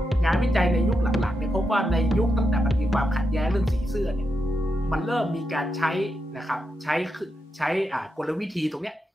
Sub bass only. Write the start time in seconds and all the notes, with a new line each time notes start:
0.12 A#1
0.33 A#1
1.37 F1
1.89 A#1
2.11 A#1
3.00 G#1
3.45 A#1
3.67 D#1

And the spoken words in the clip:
งานวิจัยในยุคหลังๆเนี่ยพบว่าในยุคตั้งแต่มันมีความขัดแย้งเรื่องสีเสื้อเนี่ยมันเริ่มมีการใช้นะครับ ใช้ใช้อ่ากลวิธีตรงเนี้ย